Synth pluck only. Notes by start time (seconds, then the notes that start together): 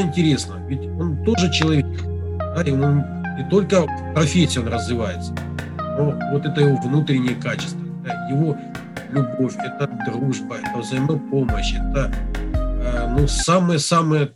1.35 F5
2.40 D#5
2.82 F5
3.24 G5
3.88 G#5
4.73 F5
5.79 D#5
6.21 F5
6.62 G5
8.10 F5
9.16 D#5
9.59 F5
10.00 G5
10.64 G#5
11.49 F5
12.54 D#5
12.97 F5
13.39 G5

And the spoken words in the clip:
интересно. Ведь он тоже человек. Да? Ему не только в профессии он развивается, но вот это его внутренние качества, это его любовь, это дружба, это взаимопомощь, это Э, ну, самые-самые